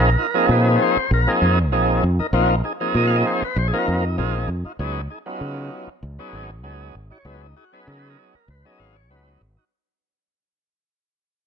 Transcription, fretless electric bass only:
Already playing: A#1
0.49 A#2
0.97 muted fretless electric bass stroke
1.11 A#1
1.42 F2
1.72 A#1
2.03 F2
2.20 muted fretless electric bass stroke
2.33 A#1
2.95 A#2
3.42 muted fretless electric bass stroke
3.56 A#1
3.88 F2
4.18 A#1
4.48 F2
4.65 muted fretless electric bass stroke
4.79 C#2
5.41 C#3
5.87 muted fretless electric bass stroke
6.03 C#2
6.33 G#1
6.64 C#2
6.95 G#1
7.25 C#2
7.88 C#3
8.35 muted fretless electric bass stroke
8.48 C#2
8.80 G#1
9.10 C#2
9.41 G#1

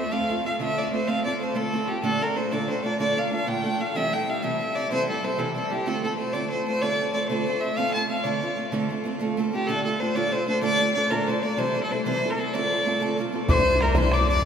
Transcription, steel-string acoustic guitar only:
Already playing: A3 C4
0.00 F4 A4
0.11 D3 A3 C4 F4 A4
0.29 A3 C4 F4 A4
0.43 A3 C4 F4 A4
0.60 D3 A3 C4 F4 A4
0.77 A3 C4 F4 A4
0.92 A3 C4 F4 A4
1.07 D3 A3 C4 F4 A4
1.24 A3 C4 F4 A4
1.40 A3 C4 F4 A4
1.54 D3 A3 C4 F4 A4
1.73 A3 C4 F4 A4
1.87 A3 C4 F4 A4
2.03 A#2 D3 A3 D4 F4 A4
2.20 A3 D4 F4 A4
2.35 A3 D4 F4 A4
2.51 A#2 D3 A3 D4 F4 A4
2.68 A3 D4 F4 A4
2.83 A3 D4 F4 A4
2.99 A#2 D3 A3 D4 F4 A4
3.16 A3 D4 F4 A4
3.30 A3 D4 F4 A4
3.46 A#2 D3 A3 D4 F4 A4
3.63 A3 D4 F4 A4
3.79 A3 D4 F4 A4
3.95 C3 E3 G3 C4 E4 A4
4.12 G3 C4 E4 A4
4.27 G3 C4 E4 A4
4.42 C3 E3 G3 C4 E4 A4
4.59 G3 C4 E4 A4
4.74 G3 C4 E4 A4
4.90 C3 E3 G3 C4 E4 A4
5.07 G3 C4 E4 A4
5.23 G3 C4 E4 A4
5.38 C3 E3 G3 C4 E4 A4
5.55 G3 C4 E4 A4
5.70 G3 C4 E4 A4
5.86 D3 A3 C4 F4 A4
6.03 A3 C4 F4 A4
6.18 A3 C4 F4 A4
6.33 D3 A3 C4 F4 A4
6.50 A3 C4 F4 A4
6.67 A3 C4 F4 A4
6.82 D3 A3 C4 F4 A4
6.98 A3 C4 F4 A4
7.13 A3 C4 F4 A4
7.29 D3 A3 C4 F4 A4
7.46 A3 C4 F4 A4
7.62 A3 C4 F4 A4
7.77 D3 A3 C4 F4 A4
7.94 A3 C4 F4 A4
8.09 A3 C4 F4 A4
8.24 D3 A3 C4 F4 A4
8.41 A3 C4 F4 A4
8.56 A3 C4 F4 A4
8.72 D3 A3 C4 F4 A4
8.89 A3 C4 F4 A4
9.04 A3 C4 F4 A4
9.19 D3 A3 C4 F4 A4
9.37 A3 C4 F4 A4
9.52 A3 C4 F4 A4
9.68 A#2 D3 A3 D4 F4 A4
9.84 A3 D4 F4 A4
10.00 A3 D4 F4 A4
10.15 A#2 D3 A3 D4 F4 A4
10.31 A3 D4 F4 A4
10.46 A3 D4 F4 A4
10.61 A#2 D3 A3 D4 F4 A4
10.79 A3 D4 F4 A4
10.95 A3 D4 F4 A4
11.10 A#2 D3 A3 D4 F4 A4
11.27 A3 D4 F4 A4
11.43 A3 D4 F4 A4
11.57 C3 E3 G3 C4 E4 A4
11.74 G3 C4 E4 A4
11.89 G3 C4 E4 A4
12.05 C3 E3 G3 C4 E4 A4
12.22 G3 C4 E4 A4
12.38 G3 C4 E4 A4
12.53 D3 A3 C4 F4 A4
12.70 A3 C4 F4 A4
12.85 A3 C4 F4 A4
13.00 D3 A3 C4 F4 A4
13.17 A3 C4 F4 A4
13.33 A3 C4 F4 A4
13.48 C3 E3 G3 D4 E4 C5
13.56 G3 D4 E4 C5
13.73 G3 D4 E4 C5
13.80 G3 D4 E4 C5
13.95 C3 E3 G3 D4 E4 C5
14.03 G3 D4 E4 C5
14.19 G3 D4 E4 C5
14.27 G3 D4 E4 C5
14.42 C3

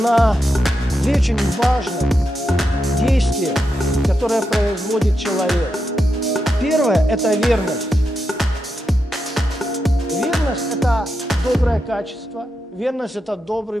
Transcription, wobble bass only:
0.18 C#2
0.31 C#2
0.55 B1
0.90 C#2
1.28 C#2
2.00 C#2
2.11 C#2
2.49 F2
2.73 C#2
3.08 B1
3.56 C#2
3.94 C#2
11.55 D#2

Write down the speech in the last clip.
на две очень важных действия, которые производит человек. Первое– это верность. Верность– это доброе качество, верность– это добрый